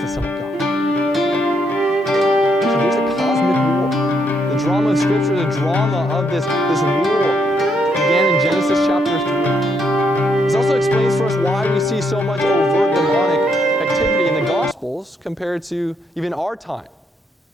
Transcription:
Already playing: lute G3 D4
0.22 lute G3 D4
0.54 horsehead fiddle F4
0.59 lute G3 D4, guzheng D4, horsehead fiddle D4
0.96 lute G3 D4
1.14 lute G3 D4, guzheng F4, horsehead fiddle F4
1.32 lute G3 D4
1.69 lute G3 D4, horsehead fiddle G4
2.06 lute G3 D4, horsehead fiddle G4, guzheng G4
2.14 guzheng A#4
2.21 guzheng G4
2.43 lute G3 D4
2.61 lute G3 D4, guzheng A#3, horsehead fiddle A#3
2.79 lute G3 D4
3.17 lute G3 D4, guzheng C4, horsehead fiddle C4
3.35 lute G3 D4
3.54 lute C3 G3
3.91 lute C3 G3, guzheng D4, horsehead fiddle D4
4.09 lute C3 G3
4.27 lute C3 G3
4.64 lute C3 G3
5.00 lute C3 G3
5.37 lute C3 G3
5.55 lute C3 G3
5.74 lute C3 G3
6.10 lute C3 G3
6.28 lute C3 G3
6.42 guzheng G4, horsehead fiddle G4
6.47 lute G3 D4, guzheng F4
6.52 horsehead fiddle F4
6.85 lute G3 D4
7.03 lute G3 D4, guzheng G4, horsehead fiddle G4
7.21 lute G3 D4
7.57 lute G3 D4, guzheng A#4, horsehead fiddle A#4
7.94 lute G3 D4, horsehead fiddle C5, guzheng C5
8.32 lute G3 D4
8.45 guzheng F4
8.50 lute G3 D4, horsehead fiddle D4, guzheng D4
8.69 lute G3 D4
9.05 lute G3 D4, guzheng F4, horsehead fiddle F4
9.25 lute G3 D4
9.44 lute C3 G3
9.62 guzheng F4
9.79 lute C3 G3, guzheng G4, horsehead fiddle G4
9.98 lute C3 G3
10.15 lute C3 G3
10.53 lute C3 G3
10.91 lute C3 G3
11.28 lute C3 G3
11.45 lute C3 G3
11.63 lute C3 G3
12.00 lute C3 G3
12.19 lute C3 G3
12.38 lute G3 D4, horsehead fiddle G4, guzheng G4
12.74 lute G3 D4
12.92 lute G3 D4, horsehead fiddle A#4
12.96 guzheng A#4
13.11 lute G3 D4
13.47 lute G3 D4, horsehead fiddle C5
13.53 guzheng C5
13.84 lute G3, horsehead fiddle C5
13.89 lute D4, guzheng C5
14.25 lute G3 D4
14.41 lute G3 D4, horsehead fiddle F4
14.47 guzheng F4
14.62 lute G3 D4

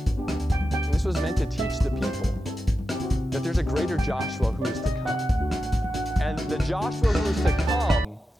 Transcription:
0.06 fingered electric bass G1, kick, closed hi-hat
0.17 steel pan B3 D4 G4
0.27 fingered electric bass D2, steel pan B3 D4 G4, cross-stick, closed hi-hat, high conga
0.40 fingered electric bass D2, closed hi-hat
0.50 steel pan G5, kick, closed hi-hat
0.61 high conga
0.71 steel pan B3 D4 G4 G5, closed hi-hat, low conga
0.83 closed hi-hat
0.93 kick, closed hi-hat
1.04 high conga
1.14 steel pan B3 D4 G4 D5, cross-stick, closed hi-hat
1.25 steel pan B3 D4 F#4, closed hi-hat, low conga
1.36 fingered electric bass B1, kick, closed hi-hat
1.58 steel pan B3 D4 G4 E5, closed hi-hat, low conga
1.70 closed hi-hat
1.80 fingered electric bass C2, kick, closed hi-hat
1.91 steel pan C4 E4 G4
2.01 fingered electric bass G2, steel pan C4 E4 G4 C5, cross-stick, closed hi-hat, high conga
2.13 fingered electric bass G2, closed hi-hat
2.24 kick, closed hi-hat
2.36 high conga
2.45 steel pan C4 E4 A4, closed hi-hat, low conga
2.57 closed hi-hat
2.67 kick, closed hi-hat
2.79 high conga
2.89 steel pan C4 E4 G4, cross-stick, closed hi-hat
3.00 steel pan C4 E4 F#4, closed hi-hat, low conga
3.10 fingered electric bass C3, kick, closed hi-hat
3.32 steel pan C4 E4 G4, closed hi-hat, low conga
3.44 closed hi-hat
3.54 fingered electric bass C2, kick, closed hi-hat
3.66 steel pan C4 D#4 G4
3.76 fingered electric bass G2, steel pan C4 D#4 G4, cross-stick, closed hi-hat, high conga
3.88 fingered electric bass G2, closed hi-hat
3.98 steel pan G5, kick, closed hi-hat
4.09 high conga
4.19 steel pan C4 D#4 G4 G5, closed hi-hat, low conga
4.33 closed hi-hat
4.42 kick, closed hi-hat
4.53 high conga
4.62 steel pan C4 D#4 G4 D5, cross-stick, closed hi-hat
4.75 steel pan C4 D#4 G4, closed hi-hat, low conga
4.84 fingered electric bass C3, steel pan D#5, kick, closed hi-hat
5.06 steel pan C4 D#4 G4 F#5, closed hi-hat, low conga
5.19 steel pan F#5, closed hi-hat
5.29 fingered electric bass D2, steel pan F#5, kick, closed hi-hat
5.36 steel pan F#5
5.40 steel pan A3 D4 F#4 F#5
5.50 fingered electric bass A1, steel pan A3 D4 F#4 F#5, cross-stick, closed hi-hat, high conga
5.57 fingered electric bass A1, steel pan F#5
5.63 steel pan F#5, closed hi-hat
5.72 kick, closed hi-hat
5.82 steel pan F#5, high conga
5.90 steel pan A3 F#5
5.94 steel pan D4 F#4 F#5, closed hi-hat, low conga
6.04 steel pan F#5, closed hi-hat
6.11 steel pan F#5
6.16 steel pan F#5, kick, closed hi-hat, high conga
6.28 high conga
6.37 steel pan A3 D4 F#4, cross-stick, closed hi-hat
6.48 steel pan A3 D4 F#4, closed hi-hat, low conga
6.60 fingered electric bass D3, kick, cross-stick, closed hi-hat
6.80 steel pan A3 D4 F#4, closed hi-hat, low conga
6.94 closed hi-hat
7.03 fingered electric bass D2, kick, crash
7.14 steel pan A3 D4 G4, cross-stick
7.25 fingered electric bass D2, closed hi-hat
7.36 fingered electric bass D2, steel pan A3 D4 F#4, closed hi-hat, high conga
7.45 steel pan D5 G5, kick, closed hi-hat
7.59 cross-stick
7.67 steel pan A3 D4 G4 C5 A5, closed hi-hat, low conga
7.80 closed hi-hat
7.89 steel pan D5 B5, kick, cross-stick, closed hi-hat

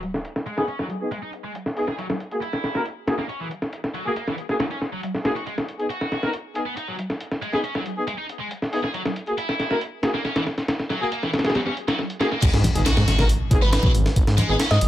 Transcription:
Already playing: sub drop
0.03 closed hi-hat
0.14 snare
0.25 closed hi-hat
0.36 snare
0.46 distorted electric guitar G#3, closed hi-hat
0.58 distorted electric guitar B3, brass ensemble B3 D#4 G#4, snare
0.68 distorted electric guitar C#4, closed hi-hat
0.79 distorted electric guitar F#3, snare
0.90 closed hi-hat
1.01 brass ensemble B3 D#4 G#4
1.11 distorted electric guitar G#3, closed hi-hat
1.23 distorted electric guitar D#4
1.33 closed hi-hat
1.44 distorted electric guitar G#3
1.55 closed hi-hat
1.66 snare
1.77 brass ensemble B3 D#4 G#4, open hi-hat
1.88 distorted electric guitar G#4, snare
1.99 distorted electric guitar F#3, closed hi-hat
2.10 snare
2.20 closed hi-hat
2.31 brass ensemble A#3 F#4 G#4, closed hi-hat
2.42 distorted electric guitar E4, closed hi-hat
2.53 snare
2.64 snare, closed hi-hat
2.75 brass ensemble A#3 F#4 A#4, snare
2.86 closed hi-hat
3.07 brass ensemble A#3 F#4 G#4, snare, closed hi-hat
3.18 distorted electric guitar A#3, snare
3.29 distorted electric guitar C#4, closed hi-hat
3.40 distorted electric guitar E3
3.51 closed hi-hat
3.62 snare
3.73 closed hi-hat
3.84 snare
3.94 distorted electric guitar F#3, closed hi-hat
4.06 distorted electric guitar A#3, brass ensemble A#3 F#4 G#4
4.16 distorted electric guitar A#3, closed hi-hat
4.28 distorted electric guitar E3, snare
4.38 closed hi-hat
4.49 brass ensemble A#3 F#4 G#4, snare
4.60 distorted electric guitar F#3, snare
4.71 distorted electric guitar C#4, closed hi-hat
4.82 snare
4.93 distorted electric guitar F#3
5.03 closed hi-hat
5.15 snare
5.25 brass ensemble A#3 F#4 G#4, snare
5.36 distorted electric guitar F#4, closed hi-hat
5.46 distorted electric guitar G#3, closed hi-hat
5.58 snare
5.68 closed hi-hat
5.80 brass ensemble B3 D#4 G#4, closed hi-hat
5.90 distorted electric guitar F#4, closed hi-hat
6.01 snare
6.12 snare, closed hi-hat
6.23 brass ensemble B3 D#4 A#4, snare
6.33 closed hi-hat
6.55 brass ensemble B3 D#4 G#4, closed hi-hat
6.66 distorted electric guitar B3
6.77 distorted electric guitar D#4, closed hi-hat
6.88 distorted electric guitar F#3
6.99 closed hi-hat
7.10 snare
7.21 closed hi-hat
7.32 snare
7.42 distorted electric guitar G#3, closed hi-hat
7.53 brass ensemble B3 D#4 G#4, distorted electric guitar B3, snare
7.64 distorted electric guitar C#4, closed hi-hat
7.75 distorted electric guitar F#3, snare
7.86 closed hi-hat
7.97 brass ensemble B3 D#4 G#4
8.07 distorted electric guitar G#3, closed hi-hat
8.18 distorted electric guitar D#4
8.29 closed hi-hat
8.40 distorted electric guitar G#3
8.51 closed hi-hat
8.62 snare
8.72 brass ensemble B3 D#4 G#4, open hi-hat
8.84 distorted electric guitar G#4, snare
8.94 distorted electric guitar F#3, closed hi-hat
9.05 snare
9.16 closed hi-hat
9.27 brass ensemble A#3 F#4 G#4, closed hi-hat
9.38 distorted electric guitar E4, closed hi-hat
9.49 snare
9.60 snare, closed hi-hat
9.71 brass ensemble A#3 F#4 A#4, snare
9.81 closed hi-hat
10.03 brass ensemble A#3 F#4 G#4, snare, closed hi-hat
10.14 distorted electric guitar A#3, snare
10.25 distorted electric guitar C#4, snare, closed hi-hat
10.36 distorted electric guitar E3, snare, closed hi-hat
10.47 snare
10.58 snare, closed hi-hat
10.68 snare, closed hi-hat
10.80 snare
10.90 distorted electric guitar F#3, snare, closed hi-hat
11.01 distorted electric guitar A#3, brass ensemble A#3 F#4 G#4
11.12 distorted electric guitar A#3, closed hi-hat
11.23 distorted electric guitar E3, snare
11.34 snare, closed hi-hat
11.39 snare, closed hi-hat
11.45 brass ensemble A#3 F#4 G#4, snare, closed hi-hat
11.50 snare, closed hi-hat
11.55 distorted electric guitar F#3, snare, closed hi-hat
11.66 distorted electric guitar C#4, snare
11.77 closed hi-hat
11.88 distorted electric guitar F#3, snare, closed hi-hat
11.99 snare
12.10 closed hi-hat
12.20 distorted electric guitar A#3, brass ensemble A#3 F#4 G#4, snare, closed hi-hat
12.32 distorted electric guitar A#3, snare
12.42 detuned saw bass G#1, distorted electric guitar G#3, kick, closed hi-hat, crash, impact
12.54 detuned saw bass G#2, snare
12.64 closed hi-hat, high conga
12.75 detuned saw bass G#1, brass ensemble B3 D#4 G#4, closed hi-hat
12.86 distorted electric guitar F#4, snare, closed hi-hat
12.97 detuned saw bass G#2, snare
13.08 detuned saw bass G#1, snare, closed hi-hat
13.19 brass ensemble B3 D#4 A#4, snare, high conga, low conga
13.29 closed hi-hat
13.51 detuned saw bass G#1, brass ensemble B3 D#4 G#4, kick, closed hi-hat, low conga
13.62 distorted electric guitar B3, synth pluck B4
13.72 distorted electric guitar D#4, synth pluck B4, snare, closed hi-hat
13.83 detuned saw bass B1, distorted electric guitar F#3, kick, high conga
13.94 detuned saw bass G#1, closed hi-hat
14.06 snare
14.16 detuned saw bass G#1, kick, closed hi-hat
14.27 detuned saw bass G#2, snare
14.38 distorted electric guitar G#3, closed hi-hat, high conga
14.49 detuned saw bass G#1, distorted electric guitar B3, brass ensemble B3 D#4 G#4
14.59 distorted electric guitar C#4, snare, closed hi-hat
14.71 detuned saw bass G#2, distorted electric guitar F#3, synth pluck D#5, snare
14.81 detuned saw bass G#1, closed hi-hat

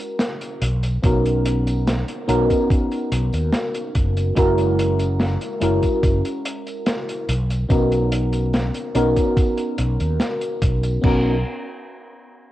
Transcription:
Already playing: fm electric piano G#3 C#4 E4 F#4 A#4
0.19 snare, closed hi-hat, tambourine
0.41 closed hi-hat, tambourine
0.62 fretless electric bass B1, closed hi-hat
0.83 closed hi-hat, tambourine
1.02 fretless electric bass B1, fm electric piano B3 C#4 D#4 F#4 A#4, kick, closed hi-hat, tambourine
1.25 closed hi-hat, tambourine
1.45 closed hi-hat
1.67 closed hi-hat, tambourine
1.87 snare, closed hi-hat, tambourine
2.08 closed hi-hat, tambourine
2.28 fretless electric bass B1, fm electric piano B3 C#4 D#4 F#4 A#4, closed hi-hat
2.50 kick, closed hi-hat, tambourine
2.70 kick, closed hi-hat, tambourine
2.91 closed hi-hat, tambourine
3.12 fretless electric bass B1, closed hi-hat
3.33 fretless electric bass D#2, closed hi-hat, tambourine
3.53 snare, closed hi-hat, tambourine
3.75 closed hi-hat, tambourine
3.95 fretless electric bass F#1, kick, closed hi-hat
4.16 closed hi-hat, tambourine
4.35 fretless electric bass F#1, fm electric piano G#3 C#4 E4 F#4 A#4, kick, closed hi-hat, tambourine
4.58 closed hi-hat, tambourine
4.79 closed hi-hat
4.99 closed hi-hat, tambourine
5.19 snare, closed hi-hat, tambourine
5.41 closed hi-hat, tambourine
5.60 fretless electric bass F#1, fm electric piano G#3 C#4 E4 F#4 A#4, closed hi-hat
5.83 kick, closed hi-hat, tambourine
6.03 fretless electric bass F#1, kick, closed hi-hat, tambourine
6.25 closed hi-hat, tambourine
6.46 closed hi-hat
6.67 closed hi-hat, tambourine
6.86 snare, closed hi-hat, tambourine
7.08 closed hi-hat, tambourine
7.28 fretless electric bass B1, closed hi-hat
7.50 closed hi-hat, tambourine
7.69 fretless electric bass B1, fm electric piano B3 C#4 D#4 F#4 A#4, kick, closed hi-hat, tambourine
7.92 closed hi-hat, tambourine
8.12 closed hi-hat
8.33 closed hi-hat, tambourine
8.53 snare, closed hi-hat, tambourine
8.74 closed hi-hat, tambourine
8.95 fretless electric bass B1, fm electric piano B3 C#4 D#4 F#4 A#4, closed hi-hat
9.16 kick, closed hi-hat, tambourine
9.37 kick, closed hi-hat, tambourine
9.57 closed hi-hat, tambourine
9.78 fretless electric bass B1, closed hi-hat
10.00 fretless electric bass D#2, closed hi-hat, tambourine
10.20 snare, closed hi-hat, tambourine
10.41 closed hi-hat, tambourine
10.62 fretless electric bass B1, kick, closed hi-hat
10.83 closed hi-hat, tambourine
11.01 fretless electric bass B1, fm electric piano B3 C#4 D#4 F#4, kick, crash
11.06 fm electric piano A#4

